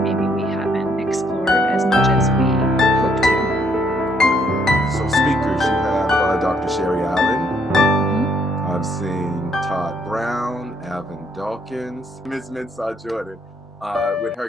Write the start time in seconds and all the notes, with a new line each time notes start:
Already playing: G2 G3 B3 E4 G4 E5 B5 E6
0.18 G4
0.42 E4
0.65 G4
0.86 E4
1.07 G4
1.30 E4
1.47 F#5 F#6
1.52 B3
1.73 G3
1.92 C2 G5 E6 G6
2.18 G2
2.39 C4
2.61 E4
2.79 A4 A5 A6
3.04 E4
3.23 A4 B5 B6
3.50 E4
3.74 A4
3.99 E4
4.20 C4 C6 C7
4.48 G2
4.67 D2 B5 B6
4.94 A2
5.13 C4 A5 A6
5.41 D4
5.60 A4 G5 G6
5.89 D4
6.09 A4 F#5 D6 F#6
6.40 D4
6.67 A4
6.93 D4
7.17 C4 A5 A6
7.51 A2
7.70 G2
7.75 G1 B3 D4 G4 A5 D6 A6
9.53 G5 D6 G6
13.95 D5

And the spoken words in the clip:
maybe we haven't explored as much as we hope to. Mm, i like that. And so speakers you have uh, dr sherry allen Mm-hmm. I've seen Todd Brown, Alvin Dawkins, Ms. Minsah Jordan uh, with her